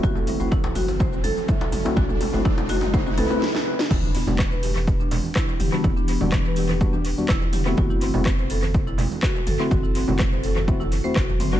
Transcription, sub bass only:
X:1
M:4/4
L:1/16
Q:1/4=124
K:Em
V:1 name="Sub bass" clef=bass
F,,,3 F,,,8 z3 F,,, z | F,,,3 F,,,8 z4 z | E,,,3 E,,,8 z3 E,,, z | E,,,3 E,,,8 z E,,,4 |
F,,,3 F,,,8 z3 F,,, z | F,,,3 F,,,8 z F,,,4 |]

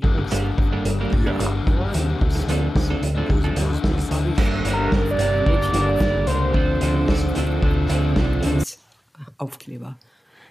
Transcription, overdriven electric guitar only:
X:1
M:4/4
L:1/16
Q:1/4=111
K:Gm
V:1 name="Overdriven electric guitar" clef=bass
[G,,D,G,B,D]2 [D,G,B,D]2 [G,,D,G,B,D] [G,B,D]2 [G,B,D]3 [D,G,B,D] [G,B,D] [G,,D,G,B,D] [G,B,D] [D,G,B,D] [G,B,D] | [D,F,A,D]2 [D,F,A,D]2 [D,F,A,D] [F,A,D]2 [F,A,D]3 [D,F,A,D] [F,A,D] [D,F,A,D] [F,A,D] [D,F,A,D] [F,A,D] | [G,,D,G,B,D]2 [G,,D,G,B,D]2 [G,,D,G,B,D]2 [G,,D,G,B,D]2 [G,,D,G,B,D]2 [G,,D,G,B,D]2 [G,,D,G,B,D]2 [G,,D,G,B,D]2 | [D,F,A,D]2 [D,F,A,D]2 [D,F,A,D]2 [D,F,A,D]2 [D,F,A,D]2 [D,F,A,D]2 [D,F,A,D]2 [D,F,A,D]2 |]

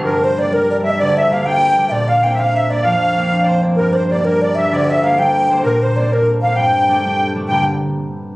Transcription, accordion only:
X:1
M:6/8
L:1/16
Q:3/8=129
K:Gdor
V:1 name="Accordion"
B2 c2 d2 B4 e2 | d2 e2 f2 g6 | d2 f2 g3/2 e/2 f2 e2 d2 | f6- f3/2 d/2 c2 z2 |
B3/2 d/2 c2 d2 B2 d2 e2 | d2 e2 f2 g4 c2 | B2 c4 B2 z2 f2 | g8- g2 z2 |
g2 z8 z2 |]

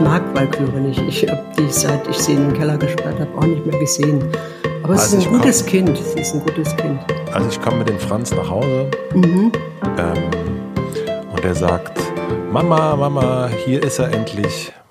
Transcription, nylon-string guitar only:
X:1
M:4/4
L:1/16
Q:"Swing 16ths" 1/4=98
K:C
V:1 name="Nylon-string guitar"
z2 c e z2 c z e z c d e z c d | z2 c e z2 c z c2 z2 e z c z | z2 c e z2 d z f z c d e z c d | z2 c _e z2 c z c2 z2 e z c z |
z2 c e z2 c z e z c d e z c d | z2 c e z2 c z c2 z2 e z c z |]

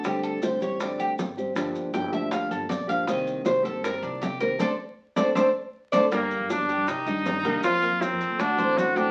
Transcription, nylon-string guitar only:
X:1
M:4/4
L:1/8
Q:1/4=158
K:Gm
V:1 name="Nylon-string guitar"
[D,G,CG]2 [D,G,CG] [G,CG] [D,G,CG]2 z [G,CG] | [D,F,B,DG]2 [F,B,DG] [F,B,DG] [F,B,DG]2 z [F,B,DG] | [C,E,B,CG]2 [E,B,CG] [E,B,CG] [E,B,CG]2 z [E,B,CG] | [A,CD] z2 [A,CD] [A,CD] z2 [A,CD] |
[D,G,B,DG]4 z [E,G,DG] [E,G,DG] [E,G,DG] | [F,B,CF]4 z [A,C^F] [D,A,CF] [A,CF] |]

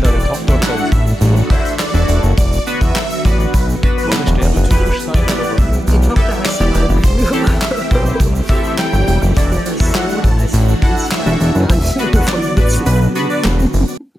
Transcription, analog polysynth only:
X:1
M:4/4
L:1/16
Q:1/4=103
K:Dmix
V:1 name="Analog polysynth"
[DEFA] z [Fc] [DEFA]4 z3 [DEFc]2 z [DEFA]3 | z2 [B,DFB]2 z2 [B,DFB]2 z2 [B,DFB]3 z3 | [B,EGB] z [GA] [B,EGB]4 z3 [B,EGA]2 z [B,EGd]3 | z2 [CEGA]2 z2 [CEGc]2 z2 [CEGA]3 z3 |
[DEFA] z [FA] [DEFA]4 z3 [DEFA]2 z [DEFA]3 | z2 [B,DFB]2 z2 [B,DFB]2 z2 [B,DFB]3 z3 |]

